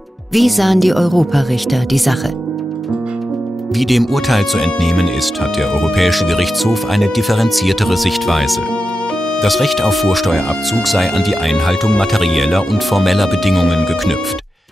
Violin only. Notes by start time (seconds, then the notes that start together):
4.11 C#5
5.38 D#5
6.59 B4
7.83 A#4
9.10 D#5
10.31 F5
11.51 C#5
12.76 D#5
14.03 C#5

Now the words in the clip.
Wie sahen die Europarichter die Sache? Wie dem Urteil zu entnehmen ist, hat der Europäische Gerichtshof eine differenziertere Sichtweise. Das Recht auf Vorsteuerabzug sei an die Einhaltung materieller und formeller Bedingungen geknüpft.